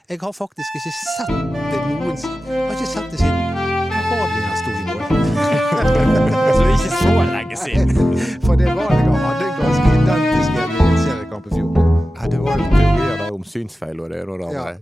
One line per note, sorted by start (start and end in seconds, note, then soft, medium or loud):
0.58 1.02 A5 medium
1.06 1.28 F5 medium
1.27 3.09 A1 soft
1.27 3.09 A2 soft
1.27 3.08 C3 soft
1.27 3.09 A3 soft
1.27 3.10 C4 soft
1.27 1.39 E4 soft
1.27 3.10 E4 soft
1.27 1.41 E5 medium
1.53 1.97 D4 soft
1.53 1.98 D5 medium
2.00 2.11 C4 soft
2.00 2.12 C5 medium
2.23 2.34 E4 medium
2.23 2.35 E5 medium
2.46 2.91 C4 medium
2.46 2.93 C5 medium
2.94 3.05 E4 soft
2.94 3.07 E5 medium
3.17 5.00 F2 soft
3.17 4.99 C3 soft
3.17 5.00 F3 soft
3.17 5.00 G3 soft
3.17 5.01 A3 soft
3.17 3.51 F4 medium
3.17 3.53 F5 medium
3.21 5.01 F4 soft
3.54 3.87 G4 medium
3.54 3.88 G5 medium
3.90 4.82 A4 medium
3.90 4.82 A5 medium
4.87 4.92 F4 medium
4.87 4.93 F4 medium
4.87 4.93 F5 medium
4.99 5.04 D4 medium
4.99 5.06 D4 soft
4.99 5.06 D5 medium
5.09 5.30 A1 medium
5.09 5.30 A2 medium
5.09 5.30 C3 soft
5.09 5.30 A3 soft
5.09 5.30 B3 soft
5.09 5.20 E4 medium
5.09 5.30 E4 medium
5.09 5.23 E4 medium
5.09 5.22 E5 medium
5.34 5.78 D4 medium
5.34 5.79 D4 medium
5.34 5.79 D5 medium
5.81 6.02 E1 soft
5.81 6.01 E2 soft
5.81 6.01 C3 soft
5.81 6.01 A3 soft
5.81 6.02 B3 soft
5.81 6.26 C4 medium
5.81 6.27 C4 medium
5.81 6.02 E4 soft
5.81 6.27 C5 medium
6.05 6.25 A1 medium
6.05 6.26 A1 medium
6.05 6.26 A2 medium
6.05 6.25 C3 medium
6.05 6.26 A3 soft
6.05 6.26 B3 soft
6.05 6.26 E4 medium
6.30 6.74 C4 medium
6.30 6.75 C4 medium
6.30 6.80 C5 medium
6.53 6.73 E1 soft
6.53 6.74 E1 soft
6.53 6.73 E2 soft
6.53 6.73 C3 soft
6.53 6.73 A3 soft
6.53 6.73 B3 soft
6.53 6.74 E4 soft
6.79 6.84 E4 medium
6.79 6.85 E4 medium
6.79 6.84 E5 medium
6.90 7.34 F4 medium
6.90 7.34 F4 soft
6.90 7.34 F5 medium
7.00 7.20 F2 medium
7.00 7.21 F2 medium
7.00 7.20 C3 soft
7.00 7.20 F3 medium
7.00 7.21 G3 medium
7.00 7.21 A3 soft
7.00 7.21 F4 medium
7.72 7.92 C2 soft
7.72 7.92 C2 medium
7.72 7.92 C3 soft
7.72 7.92 G3 soft
7.72 7.92 A3 soft
7.72 7.92 F4 soft
7.95 8.15 F2 medium
7.95 8.16 C3 medium
7.95 8.16 F3 medium
7.95 8.16 G3 medium
7.95 8.16 A3 medium
7.95 8.16 F4 medium
8.42 8.62 C2 soft
8.42 8.62 C3 soft
8.42 8.62 G3 soft
8.42 8.62 A3 soft
8.42 8.62 F4 soft
8.66 8.71 F4 medium
8.66 8.73 F4 medium
8.66 8.73 F5 medium
8.79 8.84 D4 medium
8.79 8.85 D4 soft
8.79 8.85 D5 medium
8.90 9.10 B1 medium
8.90 9.10 B2 medium
8.90 9.09 D#3 medium
8.90 9.10 A3 medium
8.90 9.10 B3 medium
8.90 9.00 D#4 medium
8.90 9.02 D#4 medium
8.90 9.10 F#4 medium
8.90 9.01 D#5 medium
9.13 9.58 C#4 medium
9.13 9.57 C#5 medium
9.60 9.80 F#1 medium
9.60 9.81 F#1 soft
9.60 9.81 F#2 soft
9.60 9.81 D#3 soft
9.60 9.80 A3 soft
9.60 9.80 B3 soft
9.60 10.05 B3 medium
9.60 9.81 F#4 soft
9.60 10.04 B4 medium
9.84 10.04 B1 medium
9.84 10.04 B2 medium
9.84 10.04 D#3 medium
9.84 10.04 A3 medium
9.84 10.04 B3 medium
9.84 10.05 F#4 medium
10.08 10.52 D#4 medium
10.08 10.53 D#4 medium
10.08 10.57 D#5 medium
10.32 10.52 F#1 soft
10.32 10.52 F#2 soft
10.32 10.52 D#3 soft
10.32 10.52 A3 soft
10.32 10.52 B3 soft
10.32 10.52 F#4 soft
10.56 10.67 F#4 medium
10.56 10.67 F#5 medium
10.69 11.12 E4 medium
10.69 11.13 E4 medium
10.69 11.13 E5 medium
10.79 10.99 E2 medium
10.79 11.00 E2 medium
10.79 10.99 E3 medium
10.79 10.99 A3 medium
10.79 10.99 C4 medium
10.79 10.99 A4 medium
11.51 11.71 E2 medium
11.51 11.71 E2 soft
11.51 11.71 E3 soft
11.51 11.71 A3 soft
11.51 11.71 C4 soft
11.51 11.71 A4 soft
11.75 11.95 E2 medium
11.75 11.95 E3 medium
11.75 11.95 G#3 medium
11.75 11.96 B3 medium
11.75 11.96 G#4 medium
12.23 12.43 B1 soft
12.23 12.44 B1 soft
12.23 12.44 B2 soft
12.23 12.44 E3 soft
12.23 12.44 G#3 soft
12.23 12.44 B3 soft
12.23 12.44 G#4 soft
12.46 12.52 G#4 medium
12.46 12.55 G#4 medium
12.46 12.54 G#5 medium
12.54 12.59 E1 soft
12.54 12.60 E2 soft
12.58 12.64 F1 soft
12.58 12.65 F2 soft
12.58 12.64 E4 medium
12.58 12.66 E5 medium
12.63 12.71 F#1 medium
12.63 12.71 F#2 medium
12.63 12.67 E4 soft
12.71 12.91 G1 medium
12.71 12.92 G2 medium
12.71 12.91 D3 medium
12.71 12.91 G3 soft
12.71 12.91 B3 soft
12.71 12.93 F4 medium
12.71 12.95 F4 medium
12.71 12.92 G4 medium
12.71 12.94 F5 medium
12.93 13.29 E4 medium
12.93 13.29 E5 medium
12.99 13.29 E4 medium